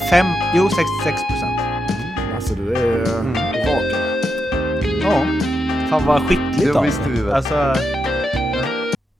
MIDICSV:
0, 0, Header, 1, 6, 480
1, 0, Start_track
1, 0, Tempo, 587659
1, 96, Time_signature, 4, 2, 24, 8
1, 7310, End_track
2, 0, Start_track
2, 0, Title_t, "Electric slide guitar"
2, 0, Program_c, 0, 29
2, 0, Note_on_c, 0, 77, 77
2, 94, Note_off_c, 0, 77, 0
2, 118, Note_on_c, 0, 80, 97
2, 573, Note_off_c, 0, 80, 0
2, 594, Note_on_c, 0, 84, 89
2, 818, Note_off_c, 0, 84, 0
2, 834, Note_on_c, 0, 80, 87
2, 1757, Note_off_c, 0, 80, 0
2, 2751, Note_on_c, 0, 77, 86
2, 2872, Note_off_c, 0, 77, 0
2, 2890, Note_on_c, 0, 75, 83
2, 2984, Note_off_c, 0, 75, 0
2, 2991, Note_on_c, 0, 72, 99
2, 3915, Note_off_c, 0, 72, 0
2, 3958, Note_on_c, 0, 68, 83
2, 4075, Note_off_c, 0, 68, 0
2, 4091, Note_on_c, 0, 63, 85
2, 4417, Note_off_c, 0, 63, 0
2, 4436, Note_on_c, 0, 60, 95
2, 5357, Note_off_c, 0, 60, 0
2, 6344, Note_on_c, 0, 74, 97
2, 6468, Note_off_c, 0, 74, 0
2, 6486, Note_on_c, 0, 79, 80
2, 6581, Note_off_c, 0, 79, 0
2, 6582, Note_on_c, 0, 72, 86
2, 6706, Note_off_c, 0, 72, 0
2, 6728, Note_on_c, 0, 74, 74
2, 6822, Note_off_c, 0, 74, 0
2, 6831, Note_on_c, 0, 79, 91
2, 6951, Note_off_c, 0, 79, 0
2, 6970, Note_on_c, 0, 72, 76
2, 7063, Note_off_c, 0, 72, 0
2, 7077, Note_on_c, 0, 70, 71
2, 7298, Note_off_c, 0, 70, 0
2, 7310, End_track
3, 0, Start_track
3, 0, Title_t, "Tine electric piano"
3, 0, Program_c, 1, 4
3, 0, Note_on_c, 1, 60, 70
3, 0, Note_on_c, 1, 62, 64
3, 0, Note_on_c, 1, 65, 62
3, 0, Note_on_c, 1, 68, 75
3, 380, Note_off_c, 1, 60, 0
3, 384, Note_off_c, 1, 62, 0
3, 385, Note_off_c, 1, 65, 0
3, 387, Note_off_c, 1, 68, 0
3, 468, Note_on_c, 1, 60, 68
3, 473, Note_on_c, 1, 62, 68
3, 479, Note_on_c, 1, 65, 67
3, 483, Note_on_c, 1, 68, 85
3, 987, Note_off_c, 1, 60, 0
3, 989, Note_off_c, 1, 62, 0
3, 992, Note_off_c, 1, 65, 0
3, 994, Note_off_c, 1, 68, 0
3, 1054, Note_on_c, 1, 60, 69
3, 1057, Note_on_c, 1, 62, 66
3, 1062, Note_on_c, 1, 65, 60
3, 1067, Note_on_c, 1, 68, 77
3, 1692, Note_off_c, 1, 60, 0
3, 1693, Note_off_c, 1, 62, 0
3, 1696, Note_off_c, 1, 65, 0
3, 1699, Note_off_c, 1, 68, 0
3, 1763, Note_on_c, 1, 60, 74
3, 1766, Note_on_c, 1, 62, 77
3, 1774, Note_on_c, 1, 65, 69
3, 1777, Note_on_c, 1, 70, 90
3, 2009, Note_off_c, 1, 60, 0
3, 2011, Note_off_c, 1, 62, 0
3, 2015, Note_off_c, 1, 65, 0
3, 2017, Note_off_c, 1, 70, 0
3, 2382, Note_on_c, 1, 57, 79
3, 2388, Note_on_c, 1, 60, 78
3, 2392, Note_on_c, 1, 63, 76
3, 2394, Note_on_c, 1, 67, 89
3, 2904, Note_off_c, 1, 57, 0
3, 2907, Note_off_c, 1, 60, 0
3, 2909, Note_off_c, 1, 63, 0
3, 2910, Note_off_c, 1, 67, 0
3, 2967, Note_on_c, 1, 57, 76
3, 2972, Note_on_c, 1, 60, 72
3, 2977, Note_on_c, 1, 63, 66
3, 2985, Note_on_c, 1, 67, 84
3, 3608, Note_off_c, 1, 57, 0
3, 3611, Note_off_c, 1, 60, 0
3, 3613, Note_off_c, 1, 63, 0
3, 3618, Note_off_c, 1, 67, 0
3, 3692, Note_on_c, 1, 57, 89
3, 3693, Note_on_c, 1, 60, 83
3, 3699, Note_on_c, 1, 63, 80
3, 3704, Note_on_c, 1, 67, 91
3, 4221, Note_off_c, 1, 57, 0
3, 4222, Note_off_c, 1, 60, 0
3, 4224, Note_off_c, 1, 63, 0
3, 4227, Note_off_c, 1, 67, 0
3, 4304, Note_on_c, 1, 57, 74
3, 4307, Note_on_c, 1, 60, 67
3, 4310, Note_on_c, 1, 63, 68
3, 4315, Note_on_c, 1, 67, 77
3, 4825, Note_off_c, 1, 57, 0
3, 4826, Note_off_c, 1, 60, 0
3, 4828, Note_off_c, 1, 63, 0
3, 4830, Note_off_c, 1, 67, 0
3, 4885, Note_on_c, 1, 57, 70
3, 4890, Note_on_c, 1, 60, 63
3, 4893, Note_on_c, 1, 63, 67
3, 4901, Note_on_c, 1, 67, 78
3, 5135, Note_on_c, 1, 75, 61
3, 5358, Note_off_c, 1, 75, 0
3, 5368, Note_on_c, 1, 79, 61
3, 5527, Note_off_c, 1, 57, 0
3, 5529, Note_off_c, 1, 60, 0
3, 5531, Note_off_c, 1, 63, 0
3, 5535, Note_off_c, 1, 67, 0
3, 5603, Note_on_c, 1, 57, 77
3, 5609, Note_on_c, 1, 60, 68
3, 5611, Note_on_c, 1, 63, 70
3, 5615, Note_on_c, 1, 69, 86
3, 5819, Note_off_c, 1, 79, 0
3, 5849, Note_off_c, 1, 57, 0
3, 5852, Note_off_c, 1, 60, 0
3, 5853, Note_off_c, 1, 63, 0
3, 5855, Note_off_c, 1, 69, 0
3, 6216, Note_on_c, 1, 58, 72
3, 6223, Note_on_c, 1, 62, 63
3, 6228, Note_on_c, 1, 67, 81
3, 6229, Note_on_c, 1, 64, 62
3, 6740, Note_off_c, 1, 58, 0
3, 6743, Note_off_c, 1, 62, 0
3, 6746, Note_off_c, 1, 64, 0
3, 6746, Note_off_c, 1, 67, 0
3, 6805, Note_on_c, 1, 58, 78
3, 6808, Note_on_c, 1, 62, 72
3, 6813, Note_on_c, 1, 64, 73
3, 6819, Note_on_c, 1, 70, 82
3, 7310, Note_off_c, 1, 58, 0
3, 7310, Note_off_c, 1, 62, 0
3, 7310, Note_off_c, 1, 64, 0
3, 7310, Note_off_c, 1, 70, 0
3, 7310, End_track
4, 0, Start_track
4, 0, Title_t, "Clean electric guitar"
4, 0, Program_c, 2, 27
4, 332, Note_on_c, 2, 68, 67
4, 336, Note_on_c, 2, 62, 65
4, 342, Note_on_c, 2, 60, 55
4, 345, Note_on_c, 2, 53, 53
4, 487, Note_off_c, 2, 68, 0
4, 490, Note_off_c, 2, 62, 0
4, 493, Note_off_c, 2, 60, 0
4, 494, Note_off_c, 2, 53, 0
4, 813, Note_on_c, 2, 68, 67
4, 821, Note_on_c, 2, 62, 63
4, 825, Note_on_c, 2, 60, 59
4, 829, Note_on_c, 2, 53, 53
4, 968, Note_off_c, 2, 68, 0
4, 972, Note_off_c, 2, 62, 0
4, 974, Note_off_c, 2, 60, 0
4, 976, Note_off_c, 2, 53, 0
4, 1288, Note_on_c, 2, 68, 61
4, 1294, Note_on_c, 2, 62, 65
4, 1301, Note_on_c, 2, 60, 57
4, 1305, Note_on_c, 2, 53, 55
4, 1445, Note_off_c, 2, 68, 0
4, 1449, Note_off_c, 2, 62, 0
4, 1452, Note_off_c, 2, 60, 0
4, 1454, Note_off_c, 2, 53, 0
4, 1770, Note_on_c, 2, 68, 69
4, 1777, Note_on_c, 2, 62, 58
4, 1781, Note_on_c, 2, 60, 67
4, 1785, Note_on_c, 2, 53, 60
4, 1927, Note_off_c, 2, 68, 0
4, 1930, Note_off_c, 2, 62, 0
4, 1932, Note_off_c, 2, 60, 0
4, 1934, Note_off_c, 2, 53, 0
4, 2249, Note_on_c, 2, 67, 80
4, 2252, Note_on_c, 2, 60, 73
4, 2258, Note_on_c, 2, 57, 69
4, 2264, Note_on_c, 2, 51, 68
4, 2406, Note_off_c, 2, 67, 0
4, 2408, Note_off_c, 2, 60, 0
4, 2411, Note_off_c, 2, 57, 0
4, 2414, Note_off_c, 2, 51, 0
4, 2733, Note_on_c, 2, 67, 72
4, 2741, Note_on_c, 2, 60, 69
4, 2743, Note_on_c, 2, 57, 60
4, 2747, Note_on_c, 2, 51, 58
4, 2888, Note_off_c, 2, 67, 0
4, 2892, Note_off_c, 2, 60, 0
4, 2893, Note_off_c, 2, 57, 0
4, 2895, Note_off_c, 2, 51, 0
4, 3213, Note_on_c, 2, 67, 67
4, 3221, Note_on_c, 2, 60, 60
4, 3226, Note_on_c, 2, 57, 58
4, 3228, Note_on_c, 2, 51, 58
4, 3368, Note_off_c, 2, 67, 0
4, 3372, Note_off_c, 2, 60, 0
4, 3375, Note_off_c, 2, 57, 0
4, 3376, Note_off_c, 2, 51, 0
4, 3692, Note_on_c, 2, 67, 66
4, 3694, Note_on_c, 2, 60, 69
4, 3702, Note_on_c, 2, 57, 63
4, 3705, Note_on_c, 2, 51, 58
4, 3847, Note_off_c, 2, 67, 0
4, 3849, Note_off_c, 2, 60, 0
4, 3853, Note_off_c, 2, 57, 0
4, 3854, Note_off_c, 2, 51, 0
4, 4167, Note_on_c, 2, 67, 77
4, 4174, Note_on_c, 2, 60, 69
4, 4180, Note_on_c, 2, 57, 61
4, 4182, Note_on_c, 2, 51, 62
4, 4325, Note_off_c, 2, 67, 0
4, 4328, Note_off_c, 2, 60, 0
4, 4332, Note_off_c, 2, 57, 0
4, 4333, Note_off_c, 2, 51, 0
4, 4649, Note_on_c, 2, 67, 65
4, 4654, Note_on_c, 2, 60, 65
4, 4660, Note_on_c, 2, 57, 54
4, 4665, Note_on_c, 2, 51, 55
4, 4806, Note_off_c, 2, 67, 0
4, 4809, Note_off_c, 2, 60, 0
4, 4812, Note_off_c, 2, 57, 0
4, 4814, Note_off_c, 2, 51, 0
4, 5128, Note_on_c, 2, 67, 75
4, 5136, Note_on_c, 2, 60, 69
4, 5140, Note_on_c, 2, 57, 67
4, 5145, Note_on_c, 2, 51, 58
4, 5286, Note_off_c, 2, 67, 0
4, 5289, Note_off_c, 2, 60, 0
4, 5291, Note_off_c, 2, 57, 0
4, 5294, Note_off_c, 2, 51, 0
4, 5613, Note_on_c, 2, 67, 67
4, 5619, Note_on_c, 2, 60, 62
4, 5622, Note_on_c, 2, 57, 63
4, 5626, Note_on_c, 2, 51, 60
4, 5768, Note_off_c, 2, 67, 0
4, 5770, Note_off_c, 2, 60, 0
4, 5772, Note_off_c, 2, 57, 0
4, 5774, Note_off_c, 2, 51, 0
4, 6088, Note_on_c, 2, 67, 79
4, 6096, Note_on_c, 2, 62, 75
4, 6100, Note_on_c, 2, 58, 69
4, 6104, Note_on_c, 2, 52, 61
4, 6245, Note_off_c, 2, 67, 0
4, 6249, Note_off_c, 2, 62, 0
4, 6251, Note_off_c, 2, 58, 0
4, 6253, Note_off_c, 2, 52, 0
4, 6568, Note_on_c, 2, 67, 63
4, 6574, Note_on_c, 2, 62, 58
4, 6578, Note_on_c, 2, 58, 59
4, 6583, Note_on_c, 2, 52, 58
4, 6725, Note_off_c, 2, 67, 0
4, 6728, Note_off_c, 2, 62, 0
4, 6730, Note_off_c, 2, 58, 0
4, 6732, Note_off_c, 2, 52, 0
4, 7050, Note_on_c, 2, 67, 65
4, 7057, Note_on_c, 2, 62, 69
4, 7062, Note_on_c, 2, 58, 62
4, 7065, Note_on_c, 2, 52, 56
4, 7205, Note_off_c, 2, 67, 0
4, 7209, Note_off_c, 2, 62, 0
4, 7211, Note_off_c, 2, 58, 0
4, 7213, Note_off_c, 2, 52, 0
4, 7310, End_track
5, 0, Start_track
5, 0, Title_t, "Fingered electric bass"
5, 0, Program_c, 3, 33
5, 99, Note_on_c, 3, 32, 99
5, 926, Note_off_c, 3, 32, 0
5, 1055, Note_on_c, 3, 34, 83
5, 1677, Note_off_c, 3, 34, 0
5, 1777, Note_on_c, 3, 31, 87
5, 1984, Note_off_c, 3, 31, 0
5, 2015, Note_on_c, 3, 29, 93
5, 2844, Note_off_c, 3, 29, 0
5, 2973, Note_on_c, 3, 29, 87
5, 3182, Note_off_c, 3, 29, 0
5, 3694, Note_on_c, 3, 39, 96
5, 3902, Note_off_c, 3, 39, 0
5, 3934, Note_on_c, 3, 39, 90
5, 4763, Note_off_c, 3, 39, 0
5, 4893, Note_on_c, 3, 29, 86
5, 5308, Note_off_c, 3, 29, 0
5, 5376, Note_on_c, 3, 33, 84
5, 5591, Note_off_c, 3, 33, 0
5, 5615, Note_on_c, 3, 36, 81
5, 5831, Note_off_c, 3, 36, 0
5, 5850, Note_on_c, 3, 36, 106
5, 6680, Note_off_c, 3, 36, 0
5, 6810, Note_on_c, 3, 36, 91
5, 7018, Note_off_c, 3, 36, 0
5, 7310, End_track
6, 0, Start_track
6, 0, Title_t, "Drums"
6, 99, Note_on_c, 9, 36, 103
6, 101, Note_on_c, 9, 42, 72
6, 181, Note_off_c, 9, 36, 0
6, 183, Note_off_c, 9, 42, 0
6, 346, Note_on_c, 9, 42, 58
6, 427, Note_off_c, 9, 42, 0
6, 581, Note_on_c, 9, 42, 72
6, 581, Note_on_c, 9, 54, 94
6, 588, Note_on_c, 9, 38, 91
6, 663, Note_off_c, 9, 42, 0
6, 663, Note_off_c, 9, 54, 0
6, 670, Note_off_c, 9, 38, 0
6, 820, Note_on_c, 9, 42, 52
6, 902, Note_off_c, 9, 42, 0
6, 1056, Note_on_c, 9, 36, 74
6, 1056, Note_on_c, 9, 42, 73
6, 1138, Note_off_c, 9, 36, 0
6, 1138, Note_off_c, 9, 42, 0
6, 1297, Note_on_c, 9, 42, 61
6, 1378, Note_off_c, 9, 42, 0
6, 1538, Note_on_c, 9, 42, 83
6, 1538, Note_on_c, 9, 54, 99
6, 1545, Note_on_c, 9, 38, 110
6, 1619, Note_off_c, 9, 42, 0
6, 1619, Note_off_c, 9, 54, 0
6, 1627, Note_off_c, 9, 38, 0
6, 1776, Note_on_c, 9, 36, 69
6, 1778, Note_on_c, 9, 42, 63
6, 1858, Note_off_c, 9, 36, 0
6, 1859, Note_off_c, 9, 42, 0
6, 2015, Note_on_c, 9, 36, 107
6, 2016, Note_on_c, 9, 42, 80
6, 2097, Note_off_c, 9, 36, 0
6, 2098, Note_off_c, 9, 42, 0
6, 2259, Note_on_c, 9, 42, 67
6, 2340, Note_off_c, 9, 42, 0
6, 2494, Note_on_c, 9, 42, 79
6, 2494, Note_on_c, 9, 54, 101
6, 2502, Note_on_c, 9, 38, 89
6, 2576, Note_off_c, 9, 42, 0
6, 2576, Note_off_c, 9, 54, 0
6, 2583, Note_off_c, 9, 38, 0
6, 2733, Note_on_c, 9, 42, 64
6, 2814, Note_off_c, 9, 42, 0
6, 2969, Note_on_c, 9, 42, 78
6, 2972, Note_on_c, 9, 36, 81
6, 3051, Note_off_c, 9, 42, 0
6, 3054, Note_off_c, 9, 36, 0
6, 3210, Note_on_c, 9, 42, 61
6, 3292, Note_off_c, 9, 42, 0
6, 3451, Note_on_c, 9, 42, 80
6, 3451, Note_on_c, 9, 54, 111
6, 3458, Note_on_c, 9, 38, 108
6, 3533, Note_off_c, 9, 42, 0
6, 3533, Note_off_c, 9, 54, 0
6, 3540, Note_off_c, 9, 38, 0
6, 3691, Note_on_c, 9, 42, 54
6, 3692, Note_on_c, 9, 36, 71
6, 3773, Note_off_c, 9, 42, 0
6, 3774, Note_off_c, 9, 36, 0
6, 3932, Note_on_c, 9, 36, 110
6, 3932, Note_on_c, 9, 42, 80
6, 4013, Note_off_c, 9, 42, 0
6, 4014, Note_off_c, 9, 36, 0
6, 4074, Note_on_c, 9, 38, 31
6, 4155, Note_off_c, 9, 38, 0
6, 4172, Note_on_c, 9, 42, 60
6, 4254, Note_off_c, 9, 42, 0
6, 4411, Note_on_c, 9, 42, 67
6, 4411, Note_on_c, 9, 54, 98
6, 4418, Note_on_c, 9, 38, 103
6, 4493, Note_off_c, 9, 42, 0
6, 4493, Note_off_c, 9, 54, 0
6, 4500, Note_off_c, 9, 38, 0
6, 4652, Note_on_c, 9, 42, 58
6, 4733, Note_off_c, 9, 42, 0
6, 4891, Note_on_c, 9, 36, 74
6, 4891, Note_on_c, 9, 42, 74
6, 4973, Note_off_c, 9, 36, 0
6, 4973, Note_off_c, 9, 42, 0
6, 5132, Note_on_c, 9, 42, 55
6, 5214, Note_off_c, 9, 42, 0
6, 5373, Note_on_c, 9, 42, 75
6, 5373, Note_on_c, 9, 54, 106
6, 5380, Note_on_c, 9, 38, 113
6, 5455, Note_off_c, 9, 42, 0
6, 5455, Note_off_c, 9, 54, 0
6, 5462, Note_off_c, 9, 38, 0
6, 5618, Note_on_c, 9, 38, 63
6, 5700, Note_off_c, 9, 38, 0
6, 5740, Note_on_c, 9, 43, 77
6, 5822, Note_off_c, 9, 43, 0
6, 5846, Note_on_c, 9, 42, 85
6, 5849, Note_on_c, 9, 36, 113
6, 5928, Note_off_c, 9, 42, 0
6, 5931, Note_off_c, 9, 36, 0
6, 6090, Note_on_c, 9, 42, 65
6, 6172, Note_off_c, 9, 42, 0
6, 6326, Note_on_c, 9, 42, 73
6, 6326, Note_on_c, 9, 54, 97
6, 6333, Note_on_c, 9, 38, 90
6, 6407, Note_off_c, 9, 42, 0
6, 6407, Note_off_c, 9, 54, 0
6, 6415, Note_off_c, 9, 38, 0
6, 6567, Note_on_c, 9, 42, 61
6, 6648, Note_off_c, 9, 42, 0
6, 6807, Note_on_c, 9, 42, 78
6, 6808, Note_on_c, 9, 36, 75
6, 6888, Note_off_c, 9, 42, 0
6, 6890, Note_off_c, 9, 36, 0
6, 7048, Note_on_c, 9, 42, 59
6, 7130, Note_off_c, 9, 42, 0
6, 7310, End_track
0, 0, End_of_file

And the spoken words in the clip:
fem, jo 66 Mm. Lasse, du är eh, Mm. orakel. Mm. Ja. Fan vad skickligt Det av visste vi väl. Alltså, ja.